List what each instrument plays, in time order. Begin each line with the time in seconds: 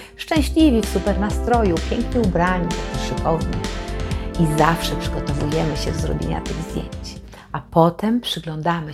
0.36 analog synth bass C2, analog synth pad C4 E4 G4, kick, closed hi-hat
0.59 analog synth bass C2, closed hi-hat
0.83 analog synth bass C2, snare, closed hi-hat
1.07 analog synth bass C2, closed hi-hat
1.30 analog synth bass C2, kick, closed hi-hat
1.53 analog synth bass C2, kick, closed hi-hat
1.66 mid tom
1.77 analog synth bass C2, snare, closed hi-hat
2.00 analog synth bass G1, closed hi-hat
2.12 mid tom
2.24 analog synth bass F1, analog synth pad G3 A3 F4 A4, kick, closed hi-hat
2.47 analog synth bass F1, closed hi-hat
2.71 analog synth bass F1, snare, closed hi-hat
2.94 analog synth bass F1, closed hi-hat
3.17 analog synth bass F1, kick, closed hi-hat
3.41 analog synth bass F1, kick, closed hi-hat
3.53 mid tom
3.64 analog synth bass F1, snare, closed hi-hat
3.88 analog synth bass G1, closed hi-hat
4.00 mid tom
4.11 analog synth bass F1, analog synth pad F3 D4 E4 A4, kick, closed hi-hat
4.35 analog synth bass F1, closed hi-hat
4.58 analog synth bass F1, snare, closed hi-hat
4.82 analog synth bass F1, closed hi-hat
5.05 analog synth bass F1, kick, closed hi-hat
5.29 analog synth bass F1, kick, closed hi-hat
5.41 mid tom
5.52 analog synth bass F1, snare, closed hi-hat
5.75 analog synth bass G1, closed hi-hat
5.87 mid tom
5.99 analog synth bass A1, analog synth pad G3 C4, kick, closed hi-hat
6.22 analog synth bass A1, closed hi-hat
6.46 analog synth bass A1, snare, closed hi-hat
6.69 analog synth bass A1, closed hi-hat
6.92 analog synth bass A1, kick, closed hi-hat, mid tom
7.16 analog synth bass A1, kick, closed hi-hat
7.28 mid tom
7.39 analog synth bass A1, snare, closed hi-hat
7.63 analog synth bass G1, kick, closed hi-hat
7.75 mid tom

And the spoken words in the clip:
szczęśliwi, w super nastroju, pięknie ubrani, tacy szykowni. I zawsze przygotowujemy się do zrobienia tych zdjęć. A potem przyglądamy